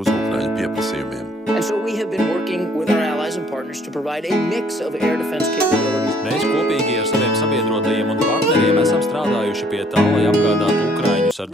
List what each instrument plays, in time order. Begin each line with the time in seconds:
0.06 nylon-string guitar A2 A3 C#4 E4 A4
0.76 nylon-string guitar A3 C#4 E4 A4
1.47 nylon-string guitar A3 C#4 E4 A4
2.18 nylon-string guitar A3 C#4 E4 A4
2.87 nylon-string guitar G#3 B3 E4 G#4
4.30 nylon-string guitar G#3 B3 E4 G#4
5.00 nylon-string guitar G#3 B3 E4 G#4
5.40 steel-string acoustic guitar E4
5.60 steel-string acoustic guitar F#4
5.71 nylon-string guitar A2 A3 C#4 E4 A4, steel-string acoustic guitar E4
6.07 nylon-string guitar C#4 E4 A4
6.31 steel-string acoustic guitar G#4
6.42 nylon-string guitar A3 C#4 E4
6.79 steel-string acoustic guitar A4
7.13 nylon-string guitar A2 A3 C#4 E4 A4, steel-string acoustic guitar A4
7.83 nylon-string guitar A3 C#4 E4 A4
8.18 nylon-string guitar C#4 E4 A4, steel-string acoustic guitar C#5
8.42 steel-string acoustic guitar B4
8.54 nylon-string guitar G#2 E3 G#3 B3 E4 G#4
8.89 nylon-string guitar G#3 B3 E4 G#4
9.24 nylon-string guitar G#3 B3 E4 G#4
9.34 steel-string acoustic guitar A4
9.96 nylon-string guitar G#2 E3 G#3 B3 E4 G#4
10.34 steel-string acoustic guitar G#4
10.67 nylon-string guitar G#3 B3 E4 G#4, steel-string acoustic guitar G#4
11.02 nylon-string guitar G#3 B3 E4 G#4, steel-string acoustic guitar B4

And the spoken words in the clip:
uz Ukraiņu pieprasījumiem. So Mēs kopīgi ar saviem sabiedrotajiem un partneriem esam strādājuši pie tā, lai apgādātu Ukraiņus ar